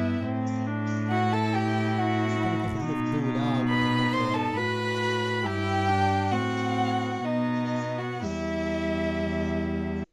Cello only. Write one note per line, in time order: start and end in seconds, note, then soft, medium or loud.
0.00 0.19 G2 medium
0.24 2.84 A2 medium
2.83 4.56 B2 medium
4.57 5.46 A2 medium
5.44 6.33 G2 medium
6.31 7.23 A2 medium
7.24 8.26 B2 medium
8.24 10.05 E2 medium